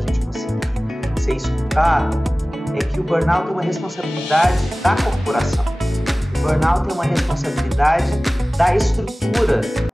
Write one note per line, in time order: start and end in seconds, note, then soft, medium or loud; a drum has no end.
0.00 1.95 C#3 medium
0.00 1.95 B3 medium
0.08 0.28 A1 loud
0.08 0.16 A3 medium
0.08 1.97 A3 medium
0.08 0.22 B3 medium
0.08 0.22 C#4 medium
0.08 0.22 E4 medium
0.08 4.40 E4 medium
0.08 0.22 A4 medium
0.08 kick loud
0.08 closed hi-hat medium
0.21 muted clean electric guitar stroke soft
0.21 closed hi-hat medium
0.35 0.44 A3 medium
0.35 0.63 B3 medium
0.35 0.63 C#4 medium
0.35 0.63 E4 medium
0.35 0.63 A4 medium
0.49 0.59 A2 loud
0.49 closed hi-hat soft
0.62 finger snap loud
0.62 muted fingered electric bass stroke soft
0.62 kick loud
0.62 closed hi-hat medium
0.76 0.86 A2 medium
0.76 0.84 B3 medium
0.76 closed hi-hat medium
0.89 1.04 B3 medium
0.89 1.04 C#4 medium
0.89 1.04 E4 medium
0.89 1.04 F#4 medium
0.89 muted clean electric guitar stroke soft
1.03 1.14 A1 medium
1.03 1.12 C#4 medium
1.03 finger snap medium
1.03 closed hi-hat soft
1.17 1.31 B3 medium
1.17 1.31 C#4 medium
1.17 1.31 E4 medium
1.17 1.31 G#4 medium
1.17 muted clean electric guitar stroke soft
1.17 kick loud
1.17 closed hi-hat medium
1.31 1.39 E4 medium
1.31 closed hi-hat soft
1.44 1.65 B1 medium
1.44 1.65 B3 medium
1.44 1.65 C#4 medium
1.44 1.53 E4 medium
1.44 1.65 E4 medium
1.44 1.65 A4 medium
1.58 closed hi-hat soft
1.71 1.80 C#4 medium
1.71 finger snap loud
1.71 kick loud
1.71 closed hi-hat medium
1.85 1.95 A1 medium
1.85 1.99 B3 medium
1.85 1.99 C#4 medium
1.85 1.98 E4 medium
1.85 1.98 A4 medium
1.85 closed hi-hat medium
1.99 2.09 D2 loud
1.99 4.42 D3 medium
1.99 4.42 E3 medium
1.99 2.42 A3 medium
1.99 4.42 A3 medium
1.99 2.43 D4 medium
1.99 2.43 E4 medium
1.99 2.43 A4 loud
1.99 muted clean electric guitar stroke soft
2.12 2.23 C#2 medium
2.12 2.21 C#4 medium
2.12 closed hi-hat medium
2.26 2.47 D2 loud
2.26 2.34 B3 medium
2.26 kick loud
2.26 closed hi-hat medium
2.39 closed hi-hat medium
2.53 2.81 A3 medium
2.53 2.62 C#4 medium
2.53 2.81 D4 medium
2.53 2.81 E4 medium
2.53 2.81 A4 medium
2.67 2.77 D3 loud
2.67 muted clean electric guitar stroke soft
2.67 closed hi-hat soft
2.80 finger snap loud
2.80 muted fingered electric bass stroke soft
2.80 kick loud
2.80 closed hi-hat medium
2.94 3.04 D3 medium
2.94 3.02 D4 medium
2.94 closed hi-hat medium
3.08 3.22 A3 medium
3.08 3.22 D4 medium
3.08 3.22 E4 medium
3.08 3.22 A4 medium
3.08 muted clean electric guitar stroke soft
3.21 3.32 D2 medium
3.21 3.30 E4 medium
3.21 closed hi-hat soft
3.35 3.49 A3 medium
3.35 3.43 C#4 medium
3.35 3.49 D4 medium
3.35 3.49 E4 medium
3.35 3.49 A4 loud
3.35 reverse cymbal medium
3.49 muted clean electric guitar stroke soft
3.62 3.83 A3 medium
3.62 3.83 D4 medium
3.62 3.83 E4 medium
3.62 3.83 A4 medium
3.76 3.84 A3 medium
3.90 muted clean electric guitar stroke soft
4.03 4.24 A3 medium
4.03 4.11 B3 medium
4.03 4.24 D4 medium
4.03 4.24 E4 medium
4.03 4.24 A4 loud
4.17 4.25 C#4 medium
4.44 4.65 F#1 loud
4.44 4.52 F#3 medium
4.44 4.65 A3 medium
4.44 4.65 C#4 medium
4.44 4.65 E4 medium
4.44 4.65 F#4 medium
4.44 4.65 A4 medium
4.44 kick loud
4.44 closed hi-hat medium
4.44 crash loud
4.44 tambourine soft
4.44 downlifter medium
4.44 shaker medium
4.58 muted clean electric guitar stroke soft
4.58 closed hi-hat medium
4.58 shaker medium
4.71 4.80 A3 medium
4.71 open hi-hat medium
4.71 tambourine medium
4.71 shaker medium
4.85 4.95 F#2 loud
4.85 5.06 A3 medium
4.85 5.06 C#4 medium
4.85 5.06 E4 medium
4.85 5.06 F#4 medium
4.85 5.06 B4 loud
4.85 closed hi-hat medium
4.85 shaker medium
4.99 muted fingered electric bass stroke soft
4.99 kick loud
4.99 snare medium
4.99 clap loud
4.99 closed hi-hat medium
4.99 tambourine medium
4.99 shaker medium
5.12 5.23 F#2 loud
5.12 5.21 B3 medium
5.12 closed hi-hat medium
5.12 shaker medium
5.26 5.54 A3 medium
5.26 5.54 C#4 medium
5.26 5.54 E4 medium
5.26 5.54 F#4 medium
5.26 5.54 A4 medium
5.26 muted clean electric guitar stroke soft
5.26 open hi-hat medium
5.26 tambourine soft
5.26 shaker medium
5.39 5.50 F#1 loud
5.39 5.48 C#4 medium
5.39 clap medium
5.39 closed hi-hat medium
5.39 tambourine soft
5.39 shaker medium
5.53 muted clean electric guitar stroke soft
5.53 kick loud
5.53 closed hi-hat medium
5.53 tambourine medium
5.53 shaker medium
5.67 5.75 E4 medium
5.67 closed hi-hat soft
5.67 shaker soft
5.80 6.01 A1 loud
5.80 6.22 A3 medium
5.80 6.22 C#4 medium
5.80 5.89 E4 medium
5.80 6.22 E4 medium
5.80 6.22 F#4 medium
5.80 6.22 A4 medium
5.80 open hi-hat medium
5.80 tambourine medium
5.80 shaker soft
5.94 closed hi-hat medium
5.94 tambourine soft
5.94 shaker medium
6.08 6.16 C#4 medium
6.08 kick loud
6.08 snare medium
6.08 clap loud
6.08 closed hi-hat medium
6.08 tambourine medium
6.08 shaker medium
6.21 6.32 F#1 medium
6.21 closed hi-hat medium
6.21 tambourine soft
6.21 shaker medium
6.35 6.45 C#2 loud
6.35 6.89 B3 loud
6.35 6.90 C#4 medium
6.35 6.90 F4 medium
6.35 6.90 G#4 medium
6.35 6.90 B4 loud
6.35 muted clean electric guitar stroke soft
6.35 open hi-hat medium
6.35 tambourine medium
6.35 shaker medium
6.48 6.59 C2 loud
6.48 6.57 C#4 medium
6.48 closed hi-hat medium
6.48 tambourine soft
6.48 shaker medium
6.62 6.83 C#2 loud
6.62 6.71 B3 medium
6.62 kick loud
6.62 closed hi-hat medium
6.62 tambourine soft
6.62 shaker medium
6.76 closed hi-hat medium
6.76 shaker medium
6.90 6.98 C#4 medium
6.90 open hi-hat medium
6.90 tambourine medium
6.90 shaker medium
7.03 7.14 C#3 loud
7.03 7.24 B3 medium
7.03 7.24 C#4 medium
7.03 7.24 F4 medium
7.03 7.24 G#4 medium
7.03 7.24 C#5 loud
7.03 muted clean electric guitar stroke soft
7.03 closed hi-hat medium
7.03 shaker medium
7.17 muted fingered electric bass stroke soft
7.17 kick loud
7.17 snare loud
7.17 clap loud
7.17 closed hi-hat medium
7.17 tambourine medium
7.17 shaker medium
7.30 7.41 C#3 loud
7.30 7.39 E4 medium
7.30 closed hi-hat medium
7.30 shaker medium
7.44 7.72 B3 medium
7.44 7.72 C#4 medium
7.44 7.72 F4 medium
7.44 7.72 G#4 medium
7.44 7.72 B4 medium
7.44 muted clean electric guitar stroke soft
7.44 open hi-hat medium
7.44 tambourine medium
7.44 shaker medium
7.58 7.68 C#2 loud
7.58 7.66 F4 medium
7.58 clap medium
7.58 closed hi-hat medium
7.58 tambourine soft
7.58 shaker medium
7.71 7.80 C#4 medium
7.71 kick loud
7.71 closed hi-hat medium
7.71 tambourine soft
7.71 shaker medium
7.85 muted clean electric guitar stroke medium
7.85 closed hi-hat soft
7.85 shaker soft
7.99 8.20 C#2 medium
7.99 8.40 B3 medium
7.99 8.41 C#4 medium
7.99 8.41 F4 medium
7.99 8.41 G#4 medium
7.99 8.41 C#5 loud
7.99 open hi-hat medium
7.99 tambourine medium
7.99 shaker medium
8.12 8.20 G#3 medium
8.12 closed hi-hat medium
8.12 tambourine soft
8.12 shaker medium
8.26 muted clean electric guitar stroke soft
8.26 kick loud
8.26 snare medium
8.26 clap loud
8.26 closed hi-hat medium
8.26 tambourine medium
8.26 shaker medium
8.40 8.50 B1 medium
8.40 8.48 B3 medium
8.40 closed hi-hat medium
8.40 tambourine soft
8.40 shaker medium
8.53 8.64 G1 medium
8.53 8.62 C#4 medium
8.53 open hi-hat medium
8.53 tambourine medium
8.53 shaker medium
8.67 8.77 G#1 loud
8.67 closed hi-hat medium
8.67 tambourine soft
8.67 shaker medium
8.80 8.89 A3 medium
8.80 9.01 B3 medium
8.80 9.02 C#4 medium
8.80 9.02 E4 medium
8.80 9.02 A4 medium
8.80 9.02 B4 loud
8.80 kick loud
8.80 closed hi-hat medium
8.80 tambourine soft
8.80 shaker medium
8.94 muted clean electric guitar stroke soft
8.94 closed hi-hat medium
8.94 shaker medium
9.08 9.16 B3 medium
9.08 open hi-hat medium
9.08 tambourine medium
9.08 shaker medium
9.22 9.32 A2 loud
9.22 9.42 B3 medium
9.22 9.42 C#4 medium
9.22 9.43 E4 medium
9.22 9.43 A4 medium
9.22 9.43 B4 loud
9.22 closed hi-hat medium
9.22 shaker medium
9.35 muted fingered electric bass stroke soft
9.35 kick loud
9.35 snare medium
9.35 clap loud
9.35 closed hi-hat medium
9.35 tambourine medium
9.35 shaker medium
9.49 9.59 A2 loud
9.49 9.57 C#4 medium
9.49 closed hi-hat medium
9.49 shaker medium
9.62 9.89 B3 medium
9.62 9.89 C#4 medium
9.62 9.89 E4 medium
9.62 9.89 A4 medium
9.62 9.89 B4 loud
9.62 muted clean electric guitar stroke soft
9.62 open hi-hat medium
9.62 tambourine soft
9.62 shaker medium
9.76 9.86 A1 medium
9.76 9.84 C#4 medium
9.76 clap medium
9.76 closed hi-hat medium
9.76 shaker medium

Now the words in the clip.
gente conseguir ser escutado. É que o burnout é uma responsabilidade da corporação. O burnout é uma responsabilidade da estrutura